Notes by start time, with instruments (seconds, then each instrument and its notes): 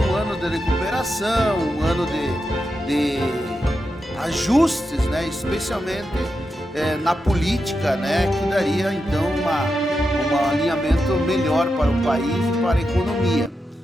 0.00 double bass section F1, french horn section A3 F4, viola section C4 F4, violin section A4 C5 A5, taiko
0.21 cello section F2, viola section C4 F4, violin section A4 C5
0.44 double bass section F1, cello section F2, viola section C4 F4, violin section A4 C5
0.67 cello section F2, viola section C4 F4, violin section A4 C5, taiko
0.89 double bass section F1, cello section F2, viola section C4 F4, violin section A4 C5
1.34 double bass section F1, cello section F2, viola section C4 F4, violin section A4 C5, taiko
1.57 cello section F2, viola section C4 F4, violin section A4 C5
1.80 double bass section F1, cello section F2, viola section C4 F4, violin section A4 C5 A5, taiko
2.03 cello section F2, viola section C4 F4, violin section A4 C5
2.25 double bass section F1, cello section F2, viola section C4 F4, violin section A4 C5
2.48 cello section F2, viola section C4 F4, violin section A4 C5, taiko
2.71 double bass section F1, cello section F2, viola section C4 F4, violin section A4 C5 F5
2.94 cello section F2, viola section C4 F4, violin section A4 C5
3.16 double bass section F1, cello section F2, viola section C4 F4, violin section A4 C5
3.40 cello section F2, viola section C4 F4, violin section A4 C5
3.62 double bass section F1, cello section F2, french horn section A3 F4, viola section C4 F4, violin section A4 C5, taiko
3.84 cello section F2, viola section C4 F4, violin section A4 C5
4.07 double bass section F1, cello section F2, viola section C4 F4, violin section A4 C5
4.31 cello section F2, viola section C4 F4, violin section A4 C5, taiko
4.53 double bass section F1, cello section F2, viola section C4 F4, violin section A4 C5
4.98 double bass section F1, cello section F2, viola section C4 F4, violin section A4 C5, taiko
5.22 cello section F2, viola section C4 F4, violin section A4 C5
5.44 double bass section F1, cello section F2, viola section C4 F4, violin section A4 C5, taiko
5.67 cello section F2, viola section C4 F4, violin section A4 C5
5.89 double bass section F1, cello section F2, viola section C4 F4, violin section A4 C5
6.12 cello section F2, viola section C4 F4, violin section A4 C5, taiko
6.34 double bass section F1, cello section F2, viola section C4 F4, violin section A4 C5
6.57 cello section F2, viola section C4 F4, violin section A4 C5
6.80 double bass section F1, cello section F2, viola section C4 F4, violin section A4 C5
7.03 cello section F2, viola section C4 F4, violin section A4 C5
7.25 double bass section G2, timpani G2, cello section G3, viola section G3, french horn section G3, violin section G4, taiko
7.72 double bass section G2
8.18 double bass section G2, taiko
8.63 double bass section G2
9.07 double bass section G2, cello section D4, viola section D4, french horn section D4, violin section D5, taiko
9.54 double bass section G2
10.00 double bass section G2, taiko
10.46 double bass section G2
10.89 double bass section G2, cello section C4, viola section C4, french horn section C4, violin section C5, taiko
11.14 taiko low
11.37 double bass section G2
11.80 double bass section G2, viola section A#3, french horn section A#3, cello section A#3, violin section A#4, taiko
12.29 double bass section G2
12.71 double bass section G2, cello section A#3, viola section A#3, french horn section A#3, violin section A#4, taiko
12.95 taiko low
13.19 double bass section G2